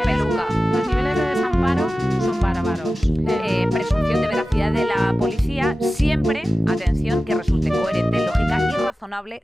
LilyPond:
<<
  \new Staff \with { instrumentName = "Cornet" } { \time 7/8 \tempo 4 = 141 ces''8 a'4. ges'4. | f'8 ges'4 f'4. r8 | r8 a'8 bes'8 bes'8 d''32 ees''32 d''16 ees''8 ces''8 | a'8 bes'4 r2 |
r2. r8 | r8 d''8 ees''8 ees''8 f''8 ges''8 d''8 | }
  \new Staff \with { instrumentName = "Trombone" } { \time 7/8 r8 f'8 r8 f'8 r8 f'8 f'8 | r8 f'8 r8 f'8 r8 f'8 f'8 | r8 ges'8 r8 ges'8 r8 ges'8 ges'8 | r8 ges'8 r8 ges'8 r8 ges'8 ges'8 |
r8 f'8 r8 f'8 r8 f'8 f'8 | r8 ges'8 r8 ges'8 r8 ges'8 ges'8 | }
  \new Staff \with { instrumentName = "Euphonium" } { \time 7/8 r8 a8 r8 a8 r8 a8 a8 | r8 a8 r8 a8 r8 a8 a8 | r8 bes8 r8 bes8 r8 bes8 bes8 | r8 bes8 r8 bes8 r8 bes8 bes8 |
r8 a8 r8 a8 r8 a8 a8 | r8 bes8 r8 bes8 r8 bes8 bes8 | }
  \new Staff \with { instrumentName = "Tuba" } { \clef bass \time 7/8 d,4 a,,4 d,4. | f,4 c,4 f,4. | ees,4 bes,,4 ees,4. | ees,4 bes,,4 ees,4. |
d,4 a,,4 d,4. | ees,4 bes,,4 ees,4. | }
  \new DrumStaff \with { instrumentName = "Drums" } \drummode { \time 7/8 bd8 sn8 sn8 sn16 sn16 bd8 sn8 sn8 | bd16 sn16 sn16 sn16 sn16 sn16 sn16 sn16 bd16 sn16 sn16 sn16 sn16 sn16 | bd8 sn8 sn8 sn16 sn16 bd8 sn8 sn8 | bd8 sn8 sn8 sn16 sn16 bd8 sn8 sn8 |
bd8 sn8 sn8 sn16 sn16 bd8 sn8 sn8 | bd16 sn16 sn16 sn16 sn8 sn16 sn16 bd16 sn16 sn16 sn16 sn8 | }
>>